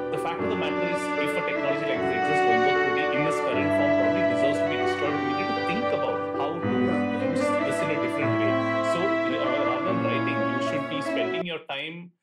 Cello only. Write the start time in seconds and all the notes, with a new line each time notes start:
0.37 D4
1.56 E4
1.95 F#4
3.14 D4
3.53 E4
4.69 F#4
5.07 G4
6.61 B3
7.20 C4
7.40 D4
7.59 E4
7.79 D4
8.20 E4
9.44 D4
9.86 C#4
11.06 E4